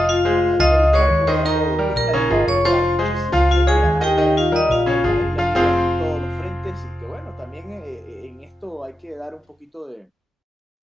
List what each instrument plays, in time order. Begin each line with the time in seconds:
Already playing: fingered electric bass F1, grand piano F3 F4 F5
0.09 vibraphone F4 F5
0.25 grand piano G#3 G#4 C5
0.59 fingered electric bass C#2, grand piano F3 F4 F5, vibraphone D#5 D#6
0.93 grand piano G#3 G#4 C#5, vibraphone C#5 C#6
1.10 fingered electric bass D#2
1.27 grand piano D#3 D#4 D#5, vibraphone C5 C6
1.45 grand piano D#3 D#4 D#5, vibraphone A#4 A#5
1.78 grand piano G3 G4 A#4
1.96 fingered electric bass A#1, vibraphone A#4 A#5
2.13 grand piano C#3 C#4 C#5
2.30 fingered electric bass G1, grand piano F3 F4 G#4
2.47 fingered electric bass F1, vibraphone C#5 C#6
2.65 grand piano F3 F4 F5, vibraphone C5 C6
2.99 grand piano G#3 G#4 C5
3.32 fingered electric bass C#2, grand piano F3 F4 F5
3.51 vibraphone F4 F5
3.67 grand piano G#3 G#4 C#5, vibraphone G#4 G#5
3.84 fingered electric bass D#2
4.01 grand piano D#3 D#4 D#5, vibraphone G4 G5
4.17 grand piano D#3 D#4 D#5
4.37 vibraphone F4 F5
4.52 grand piano G3 G4 A#4, vibraphone D#6
4.56 vibraphone D#5
4.69 fingered electric bass A#1, vibraphone F4 F5
4.86 grand piano C#3 C#4 C#5
5.04 fingered electric bass G1, grand piano F3 F4 G#4
5.21 fingered electric bass F1
5.38 grand piano F3 F4 F5
5.55 fingered electric bass F1, grand piano F3 C4 F4 G#4 C5 F5